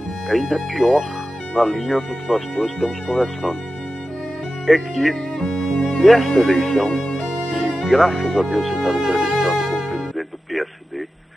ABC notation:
X:1
M:4/4
L:1/16
Q:1/4=49
K:F#
V:1 name="Violin"
g4 f8 d f e d | c6 e2 f2 g6 |]
V:2 name="Cello"
A12 D F E D | C6 E2 F2 G6 |]
V:3 name="Grand piano"
F,, C, F C F C, F C F,, C, F C F C, F C | F,, C, A C A C, A C F,, C, A C A C, A C |]